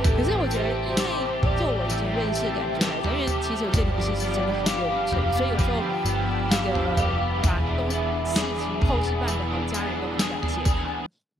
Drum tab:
TB |x-x-x---x-x-x-x-|x-x-x---x-x-x-x-|x-x-x---x-x-x-x-|
SD |----o-------o---|----o-------o---|----o-------o---|
FT |o-----o------oo-|o-----o------oo-|o-----o------oo-|
BD |o-----o---------|o-------o-------|o-----o-------o-|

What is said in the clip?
可是我觉得，因为就我以前认识的感觉来讲，因为其实有些离世是真的很认真，所以有时候那个把东事情后事办得好，家人都很感谢他。